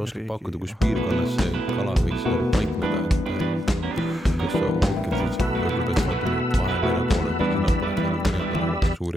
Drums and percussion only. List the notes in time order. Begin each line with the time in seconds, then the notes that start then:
0.82 kick, closed hi-hat, muted conga
1.11 muted conga
1.39 kick, snare, clap, closed hi-hat, high conga
1.69 muted conga
1.96 kick, closed hi-hat
2.53 kick, snare, clap, closed hi-hat, high conga
2.82 high conga
3.11 kick, closed hi-hat, muted conga
3.40 muted conga
3.68 kick, snare, clap, closed hi-hat, high conga
3.98 muted conga
4.25 kick, closed hi-hat, muted conga, low conga
4.82 kick, snare, clap, closed hi-hat, high conga
5.11 high conga
5.40 kick, closed hi-hat, muted conga
5.69 muted conga
5.97 kick, snare, clap, closed hi-hat, high conga
6.27 muted conga
6.54 kick, closed hi-hat, muted conga
7.10 kick, snare, clap, closed hi-hat, high conga
7.39 high conga
7.68 kick, closed hi-hat, muted conga
7.97 muted conga
8.25 kick, snare, clap, closed hi-hat, high conga
8.55 muted conga, low conga
8.82 kick, snare, muted conga, low conga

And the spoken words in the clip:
oskad pakkuda, kus piirkonnas see kala võiks nagu paikneda, et eh, kas ookeanis üldse, võib-olla peaks vaatama mingit Vahemere poole või mingi sinnapoole, et seal on ka nii-öelda nagu suur